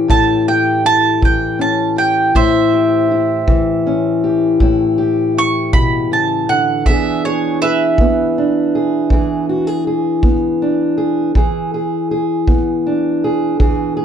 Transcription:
Already playing: E3 C#4 G4
0.08 A2 E4 A5, kick
0.48 G4 G5
0.85 E4 A5
1.21 E3 G5, kick
1.59 C#4 A5
1.96 G4 G5
2.35 A2 E4 C5 E5, kick
2.73 G4
3.11 E4
3.47 E3, kick
3.87 C#4
4.24 G4
4.60 A2 E4, kick
4.98 G4
5.37 E4 C#6
5.73 B2 B5, kick
6.12 C#3 A5
6.49 D3 F#5
6.86 E3 B3 D4 G#4 E5, kick
7.25 G#4 C#5
7.62 G#4 B4 E5
7.98 B3, kick
8.38 D4
8.75 G#4
9.10 E3 G#4, kick
9.49 F#4
9.67 G#4
9.87 G#4
10.23 B3, kick
10.62 D4
10.98 G#4
11.35 E3 G#4, kick
11.74 G#4
12.11 G#4
12.47 B3, kick
12.87 D4
13.24 G#4
13.60 E3 G#4, kick
13.97 G#4

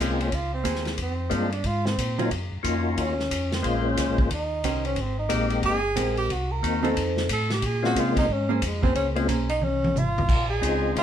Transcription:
Already playing: G#3 A#3 C4 C#4 F4
0.00 C2 A#3, hi-hat pedal, ride
0.21 C#4, ride
0.32 C#2 F4, kick, ride
0.54 C4
0.64 D#2 A#3 G#4 C5, kick, hi-hat pedal, ride
0.75 snare
0.85 snare, ride
0.97 F2, kick, ride
1.02 C4
1.29 G2 G#3 A#3 C4 D4 F4, kick, hi-hat pedal, ride
1.34 A#3
1.52 D4, ride
1.64 G#2 F4, kick, ride
1.86 C4, snare
1.98 A#2, kick, hi-hat pedal, ride
2.18 D#3 F#3 A#3 C#4 D#4 F4, ride
2.31 F#2, kick, ride
2.52 F#2
2.63 F2 A#3 C#4 D#4 F4 F#4, kick, hi-hat pedal, ride
2.98 D#2 C#4, kick, ride
3.19 snare
3.31 F2, kick, hi-hat pedal, ride
3.52 C4, snare, ride
3.62 A#1 G#3 A#3 C#4 F4 C5, kick, ride
3.67 A#3
3.86 C#4
3.97 C#2, kick, snare, hi-hat pedal, ride
4.09 A#1
4.18 G#1, kick
4.30 D#2 D#4, kick, ride
4.64 C2 D#3 C#4 G4 C5, kick, hi-hat pedal, ride
4.85 C#4, ride
4.96 G#1, kick, ride
5.01 C4
5.19 D#4
5.29 A#1 G#3 A#3 C4 D#4 G4, kick, hi-hat pedal, ride
5.50 ride
5.63 G1 G#4, kick, ride
5.96 A#1 G#3 C4 G4 A#4, kick, hi-hat pedal, ride
6.17 G4, ride
6.30 C2 F#4, kick, ride
6.52 A#4
6.63 D#2 A#3 C4 D#4 F#4, kick, hi-hat pedal, ride
6.83 F3 C4 D#4 A4, ride
6.96 F2, kick, ride
7.17 snare
7.29 A2 A4, kick, hi-hat pedal, ride
7.50 G4, snare, ride
7.62 A#2 G#4, kick, ride
7.82 G#3 A#3 C4 C#4 F4 F#4, snare
7.96 C3, kick, hi-hat pedal, ride
8.00 F4
8.17 D#4, kick, ride
8.29 G#2 C#4, kick
8.49 F3 A#3 C#4 G#4 C5
8.62 F2 G#3, kick, hi-hat pedal, ride
8.82 A#3 C4 C#4 G#4 C5, kick
8.95 C#2 C#4, kick, ride
9.16 G#3 A#3 C4 C#4 F4, ride
9.28 B1 A#3 C#4 G#4 C5, kick, hi-hat pedal, ride
9.49 D#4, ride
9.61 C2 C#4, high tom
9.84 high tom
9.94 G#1 F4, hi-hat pedal, mid tom
10.18 floor tom
10.29 A#1, kick, crash
10.50 G#4
10.61 C#2 G#3 C4 C#4 D#4 F4, kick, hi-hat pedal, ride
10.96 C2 F4, kick, ride

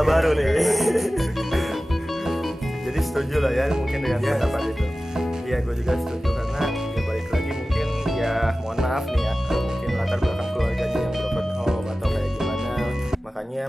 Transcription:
0.06 C#2 C#4 E4 G#4, bombo low, bombo rim, high conga, short guiro
0.25 bombo rim, short guiro
0.44 E2 G#4, bombo low, high conga, low conga, long guiro
0.48 B3
0.80 B3 E4 G#4, bombo rim, high conga, short guiro
0.98 short guiro
1.17 B1 E4 B4, high conga, low conga, long guiro
1.35 E4 C#5
1.42 D#4 B4
1.51 E2 B3 E4 G#4 C#5, bombo low, bombo rim, high conga, short guiro
1.71 D#4 B4, bombo rim, short guiro
1.89 E2 E4 B4, bombo low, high conga, low conga, long guiro
2.07 E4 C#5
2.24 B3 E4 G#4, bombo rim, high conga, short guiro
2.43 D#4 B4, short guiro
2.61 B1 B3 G#4, high conga, low conga, long guiro
2.97 D#2 B3 E4 G#4, bombo low, bombo rim, high conga, low conga, short guiro
3.16 bombo rim, short guiro
3.33 C#2 C#4 G#4, bombo low, high conga, long guiro
3.70 C#4 E4 G#4, bombo rim, high conga, short guiro
3.87 C#4 A4, short guiro
4.05 G#1 E4 B4, high conga, low conga, long guiro
4.23 E4 C#5
4.41 C#2 C#4 E4 G#4 E5, bombo low, bombo rim, high conga, short guiro
4.59 E4 C#5, bombo rim, short guiro
4.77 E2 B3 G#4, bombo low, high conga, low conga, long guiro
5.15 B3 E4 G#4, bombo rim, high conga, short guiro
5.33 short guiro
5.51 B1, high conga, low conga, long guiro
5.87 E2 B3 E4 G#4, bombo low, bombo rim, high conga, low conga, short guiro
6.06 bombo rim, short guiro
6.24 A1 C#5, bombo low, high conga, low conga, long guiro
6.59 A1 C#4 E4 A4 C#5, bombo rim, high conga, short guiro
6.68 B4
6.75 C#5, short guiro
6.96 E2 B4, high conga, low conga, long guiro
7.33 E2 C#4 E4 A4, bombo low, bombo rim, high conga, short guiro
7.51 bombo rim, short guiro
7.69 A1 C#5, bombo low, high conga, low conga, long guiro
8.05 A1 C#4 E4 A4 E5, bombo rim, high conga, short guiro
8.24 short guiro
8.42 E2, high conga, low conga, long guiro
8.77 E2 C#4 E4 A4, bombo low, bombo rim, high conga, low conga, short guiro
8.96 short guiro
9.08 D#5
9.14 B1 C#5, bombo low, high conga, long guiro
9.50 B1 D#4 F#4 B4 C#5, bombo rim, high conga, short guiro
9.69 short guiro
9.87 F#2 B4, high conga, low conga, long guiro
10.07 D#5
10.22 F#2 D#4 F#4 B4 D#5, bombo low, bombo rim, high conga, low conga, short guiro
10.41 short guiro
10.59 B1 B4, bombo low, high conga, low conga, long guiro
10.78 D#5
10.95 B1 D#4 F#4 B4, bombo rim, high conga, short guiro
11.13 D#5, short guiro
11.30 F#2, high conga, low conga, long guiro
11.66 F#2 D#4 F#4 B4, bombo low, bombo rim, high conga, low conga, short guiro
11.86 short guiro
12.04 F#1 F#4 C#5, bombo low, high conga, low conga, long guiro
12.39 F#1 C#4 F#4 A4 C#5, bombo rim, high conga, short guiro
12.58 short guiro
12.76 C#2 F#4 B4, high conga, low conga, long guiro
13.12 C#4 F#4

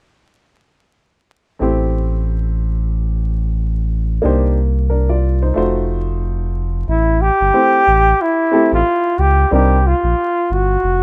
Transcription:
1.59 A1 A3 C4 E4 G4 C5
4.22 C2 A#3 D4 D#4 G4 C5
4.90 D4 A#4
5.09 F4 D5
5.42 D#4 C5
5.54 F1 A3 D#4 F4 F#4 C5
6.88 A1 E4
7.21 G4
7.40 G1
7.54 A3 C4 E4 G4 C5
7.87 A1
8.22 E4
8.51 A3 C4 E4 G4 A4
8.72 A1 F4
9.18 C#2 G4
9.51 C2 G3 C4 D4 D#4 G4 A#4
9.87 F4
10.03 A#1
10.50 G1 F#4
10.83 F1

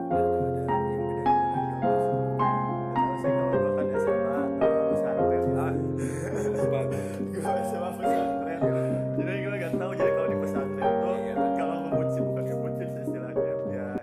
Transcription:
Already playing: A#2 F3 C#4 F4 A#4 C#5 G5
0.10 F2 G#4 C5 F5
0.39 C3
0.68 G#3 G5 A#5
0.98 F4
1.25 C4 G#5
1.54 C3 G5
1.82 C2 G#4 C5 F5
2.11 C3
2.39 G#3 G5 G#5 C6
2.69 F4
2.96 C4 A#5
3.24 C3 C#5
3.53 G2 G4 C5
3.81 G3
3.94 A#4
4.07 A#3 G4 A#4 C#5
4.36 C#4
4.61 A#3 G4 A#4 D#5
4.90 G3
5.17 F2 G#4 C5 F5
5.45 C3
5.74 D#3
6.03 C4
6.32 G#3
6.59 C3 G4 A#4 C#5
6.91 G2
7.19 G3
7.45 A#4 C#5 G5
7.50 A#3
8.03 C#4 A#4 C#5 F5
8.61 C3 G4 A#4 D#5
8.90 G3
9.18 D#4
9.73 G3
10.00 G4 A#4 C#5
10.28 G2
10.56 G3
10.82 A#3 A#4 C#5 G5
11.36 C#4 A#4 C#5 F5
11.92 C3 G4 A#4 D#5
12.20 G3
12.49 A#3
13.07 D#4
13.36 G4 A#4 C#5
13.65 G2
13.95 G3

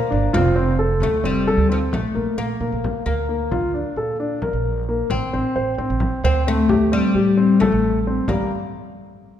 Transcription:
Already playing: A#3
0.10 G1 D4
0.33 F1 C4 F4, frame drum
0.56 C4
0.79 A4
1.00 D2 A3, frame drum
1.24 F1 G3 C4, frame drum
1.47 A4, frame drum
1.57 D2
1.69 F3 C4
1.92 A#1 A3, frame drum
2.15 A#1 A#3
2.38 A#1 A#3 A#4
2.60 A#2 A#3
2.72 A#1
2.84 frame drum
3.06 D2 A#3 A#4, frame drum
3.29 A#3
3.51 F4, frame drum
3.74 D4
3.96 A#2 A4
4.20 D4
4.42 A#4, frame drum
4.53 A#1
4.66 frame drum
4.89 A#3
5.10 A1 C4, frame drum
5.33 A1 C4
5.56 A1 C5
5.78 A2 C4
5.90 A1
6.00 frame drum
6.23 D2 C4 C5, frame drum
6.47 A3 C4
6.69 G4, frame drum
6.92 G3 C4
7.15 A2 G4
7.37 C4
7.60 A3 A4, frame drum
7.72 A1
8.07 C4, frame drum
8.28 G1 G3 A#3, frame drum

